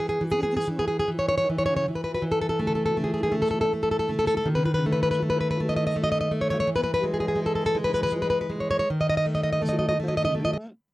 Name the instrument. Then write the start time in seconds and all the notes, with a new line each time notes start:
nylon-string guitar
Already playing: E3
0.09 G#4
0.21 E3
0.32 G#4
0.43 G#4
0.57 G#4
0.68 E3
0.79 G#4
0.88 G#4
0.99 G#4
1.08 E3
1.19 C#5
1.29 C#5
1.38 C#5
1.50 E3
1.58 C#5
1.66 C#5
1.77 C#5
1.88 E3
1.95 B4
2.04 B4
2.14 B4
2.22 E3
2.32 A4
2.42 A4
2.49 A4
2.59 A3
2.67 A4
2.75 A4
2.86 A4
2.97 A3
3.04 G#4
3.14 G#4
3.23 G#4
3.32 A3
3.42 A4
3.51 A4
3.61 A4
3.73 A3
3.83 A4
3.91 A4
3.99 A4
4.09 A3
4.19 A4
4.27 A4
4.37 A4
4.46 D#3
4.55 B4
4.66 B4
4.74 B4
4.86 A3
4.92 B4
5.03 B4
5.11 B4
5.22 A3
5.30 B4
5.41 B4
5.51 B4
5.60 A3
5.69 D#5
5.76 D#5
5.87 D#5
5.96 A3
6.04 D#5
6.12 D#5
6.21 D#5
6.31 A3
6.41 C#5
6.50 C#5
6.60 C#5
6.67 E3
6.76 B4
6.84 B4
6.94 B4
7.03 G#3
7.14 G#4
7.20 G#4
7.28 G#4
7.36 G#3
7.46 A4
7.55 A4
7.66 A4
7.75 G#3
7.84 B4
7.94 B4
8.03 B4
8.12 G#3
8.22 B4
8.30 B4
8.41 B4
8.50 G#3
8.60 C#5
8.71 C#5
8.79 C#5
8.90 D#3
9.01 D#5
9.09 D#5
9.17 D#5
9.26 A3
9.35 D#5
9.43 D#5
9.53 D#5
9.62 A3
9.69 D#5
9.79 D#5
9.89 D#5
10.00 A3
10.08 D#5
10.17 D#5
10.25 D#5
10.35 A3
10.45 D#5
10.53 D#5